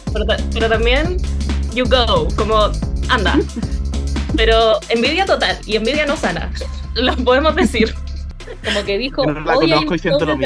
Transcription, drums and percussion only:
0.07 kick, closed hi-hat, tambourine
0.16 tambourine
0.29 tambourine
0.38 snare, open hi-hat
0.52 closed hi-hat, tambourine
0.60 snare, tambourine
0.74 kick, closed hi-hat, tambourine
0.83 open hi-hat
0.96 closed hi-hat, tambourine
1.05 kick, tambourine
1.18 tambourine
1.27 open hi-hat
1.41 snare, open hi-hat, tambourine
1.49 snare, tambourine
1.63 closed hi-hat, tambourine
1.72 open hi-hat
1.85 kick, closed hi-hat, tambourine
1.94 tambourine
2.07 closed hi-hat, tambourine
2.16 kick, snare, open hi-hat
2.30 closed hi-hat, tambourine
2.38 snare, tambourine
2.52 closed hi-hat, tambourine
2.60 open hi-hat
2.74 closed hi-hat, tambourine
2.82 kick, tambourine
2.96 tambourine
3.05 open hi-hat
3.18 closed hi-hat, tambourine
3.27 snare
3.40 tambourine
3.49 open hi-hat
3.63 kick, closed hi-hat, tambourine
3.71 tambourine
3.85 tambourine
3.94 snare, open hi-hat
4.07 closed hi-hat, tambourine
4.16 snare, tambourine
4.29 kick, closed hi-hat, tambourine
4.38 open hi-hat
4.52 closed hi-hat, tambourine
4.60 tambourine
4.74 tambourine
4.83 open hi-hat
4.96 snare, open hi-hat, tambourine
5.05 snare, tambourine
5.18 closed hi-hat, tambourine
5.27 open hi-hat
5.40 closed hi-hat, tambourine
5.49 tambourine
5.63 closed hi-hat, tambourine
5.72 snare, open hi-hat
5.85 closed hi-hat, tambourine
5.94 snare, tambourine
6.07 snare, closed hi-hat, tambourine
6.16 open hi-hat
6.23 snare
6.29 closed hi-hat, tambourine
6.38 tambourine
6.52 tambourine
6.74 closed hi-hat, tambourine
6.83 tambourine
6.96 closed hi-hat, tambourine
7.18 closed hi-hat, tambourine
7.27 tambourine
7.41 tambourine
7.49 snare
7.63 closed hi-hat, tambourine
7.71 tambourine
7.85 closed hi-hat, tambourine
8.07 closed hi-hat, tambourine
8.16 tambourine

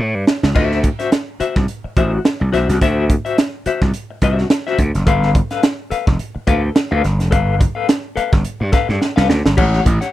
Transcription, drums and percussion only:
0.27 snare
0.43 snare
0.55 kick, crash
0.72 snare
0.84 kick, closed hi-hat
1.00 snare, closed hi-hat
1.12 snare, closed hi-hat
1.40 closed hi-hat
1.56 kick, snare
1.68 closed hi-hat
1.97 kick, closed hi-hat
2.25 snare, closed hi-hat
2.54 snare, closed hi-hat
2.70 snare, closed hi-hat
2.81 kick, closed hi-hat
3.10 kick, closed hi-hat
3.26 closed hi-hat
3.38 snare, closed hi-hat
3.66 closed hi-hat
3.82 kick, snare
3.94 closed hi-hat
4.22 kick, closed hi-hat
4.38 snare
4.50 snare, closed hi-hat
4.67 snare
4.79 kick, closed hi-hat
4.95 snare, closed hi-hat
5.07 kick, closed hi-hat
5.23 snare
5.35 kick, closed hi-hat
5.51 snare, closed hi-hat
5.63 snare, closed hi-hat
5.91 closed hi-hat
6.07 kick, snare
6.19 closed hi-hat
6.47 kick, closed hi-hat
6.76 snare, closed hi-hat
7.04 snare, closed hi-hat
7.20 snare, closed hi-hat
7.32 kick, closed hi-hat
7.61 kick, closed hi-hat
7.89 snare, closed hi-hat
8.17 closed hi-hat
8.33 kick, snare
8.45 closed hi-hat
8.72 kick, snare, closed hi-hat
8.89 snare
9.02 snare
9.17 snare
9.30 snare
9.46 snare
9.57 kick, crash
9.74 snare
9.86 kick, closed hi-hat
10.02 snare, closed hi-hat

